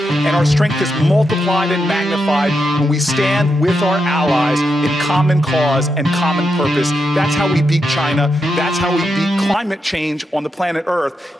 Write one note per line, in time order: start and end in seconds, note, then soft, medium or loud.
0.10 0.38 D3 loud
0.39 0.64 D3 medium
0.70 0.99 C3 loud
1.00 1.24 D3 medium
1.30 1.88 F3 loud
1.89 2.48 G3 medium
2.49 2.77 D3 loud
2.78 3.02 D3 medium
3.08 3.37 C3 loud
3.38 3.62 D3 medium
3.68 4.26 F3 loud
4.28 4.86 D3 loud
4.87 5.15 D3 loud
5.17 5.40 D3 medium
5.47 5.75 C3 loud
5.76 5.99 D3 medium
6.05 6.64 F3 loud
6.65 7.23 D3 loud
7.24 7.52 D3 loud
7.54 7.77 D3 medium
7.83 8.12 C3 loud
8.13 8.37 D3 medium
8.42 9.01 F3 loud
9.02 9.54 G3 loud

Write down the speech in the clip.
and our strength is multiplied and magnified when we stand with our allies in common cause and common purpose. That's how we beat China. That's how we beat climate change on the planet Earth.